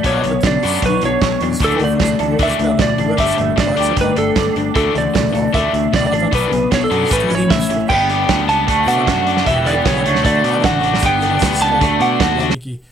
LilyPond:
<<
  \new Staff \with { instrumentName = "Lead electric guitar" } { \time 4/4 \key d \major \tempo 4 = 153 cis''4 d''4 b'8 cis''4 r8 | a'8 d''4. e''4 d''4 | e''4 d''4 b'8 a'4 r8 | a'8 d''4. e''4 d''16 d''8. |
b'4 cis''16 a'8. b'8 cis''8 e''4 | g''4. a''4 fis''4. | e''8 d''8 cis''4 d''4 fis''4 | g''4. a''4 fis''4 r8 | }
  \new Staff \with { instrumentName = "Analog synth pad" } { \time 4/4 \key d \major << { r1 | r1 | r1 | r1 |
r1 | r1 | r1 | d''1 | } \\ { r1 | r1 | r1 | r1 |
r1 | r1 | r1 | <b g'>2 <a fis'>2 | } >> }
  \new Staff \with { instrumentName = "Clean electric guitar" } { \time 4/4 \key d \major b,8 b8 d'8 fis'8 cis''8 d'8 cis''8 d'8 | d8 a8 d'8 a'8 d''8 d'8 d''8 d'8 | g8 a8 d'8 g'8 d''8 d'8 d''8 d'8 | d8 a8 d'8 a'8 d''8 d'8 d''8 d'8 |
b,8 b8 d'8 fis'8 a,8 cis'8 e'8 cis'8 | <g, d g b d' g'>2 <d a d' fis'>2 | <e, b, e g b g'>4. <d a d' fis'>2~ <d a d' fis'>8 | <g, d g b d' g'>2 <d a d' fis'>2 | }
  \new Staff \with { instrumentName = "Overdriven electric guitar" } { \time 4/4 \key d \major <fis b d'>8 <fis b>8 <fis b>8 <fis b d'>8 <fis b>8 <fis b>8 <fis b>8 <fis b>8 | <e a d'>8 <e a>8 <e a>8 <e a>8 <e a d'>8 <e a>8 <e a>8 <e a>8 | <a d' g'>8 <a d'>8 <a d'>8 <a d' g'>8 <a d'>8 <a d'>8 <a d'>8 <a d'>8 | <e a d'>8 <e a>8 <e a>8 <e a>8 <e a d'>8 <e a>8 <e a>8 <e a>8 |
<fis b d'>8 <fis b>8 <fis b>8 <fis b d'>8 <e a cis'>8 <e a>8 <e a>8 <e a>8 | b8 d'8 b8 b8 a8 d'8 fis'8 d'8 | e8 b8 b8 a8 a8 d'8 fis'8 d'8 | b8 d'8 b8 b8 a8 d'8 fis'8 d'8 | }
  \new Staff \with { instrumentName = "Picked electric bass" } { \clef bass \time 4/4 \key d \major b,,8 b,,8 b,,8 fis,8 b,,8 b,,8 b,,8 e,8 | d,8 d,8 d,8 d,8 d,8 d,8 d,8 a,,8 | g,,8 g,,8 g,,8 d,8 g,,8 g,,8 g,,8 g,,8 | d,8 d,8 d,8 d,8 d,8 d,8 d,8 a,,8 |
b,,8 b,,8 b,,8 fis,8 a,,8 a,,8 a,,8 a,,8 | g,,4 d,8 cis,8 d,8 b,8 fis,4 | e,,4 b,,8 d,8 d,8 b,8 a,,4 | g,,4 d,8 cis,8 d,8 b,8 ees,4 | }
  \new DrumStaff \with { instrumentName = "Drums" } \drummode { \time 4/4 <hh bd>8 hh8 <hh bd sn>8 hh8 <hh bd>8 hh8 <hh bd sn>8 hh8 | <hh bd>8 hh8 <hh bd sn>8 hh8 <hh bd>8 hh8 <hh bd sn>8 hh8 | <hh bd>8 hh8 <hh bd sn>8 hh8 <hh bd>8 hh8 <hh bd sn>8 hh8 | <hh bd>8 hh8 <hh bd sn>8 hh8 <hh bd>8 hh8 <hh bd sn>8 hh8 |
<hh bd>8 hh8 <hh bd sn>8 hh8 <hh bd>8 hh8 <hh bd sn>8 hh8 | <cymc bd>8 hh8 <hh bd sn>8 hh8 <hh bd>8 hh8 <hh bd sn>8 hh16 sn16 | <hh bd>8 hh8 <hh bd sn>8 hh16 sn16 <hh bd>8 hh8 <hh bd sn>8 hh16 sn16 | <hh bd>8 hh8 <hh bd sn>8 hh8 <hh bd>8 hh8 <hh bd sn>8 hh16 sn16 | }
>>